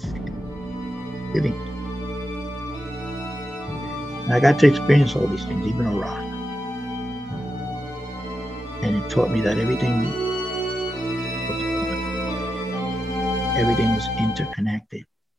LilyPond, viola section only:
\new Staff \with { instrumentName = "Viola section" } { \time 4/4 \key b \phrygian \tempo 4 = 66 <d' a'>1 | <a a'>1 | <d' a'>1 | <c' a'>1 | }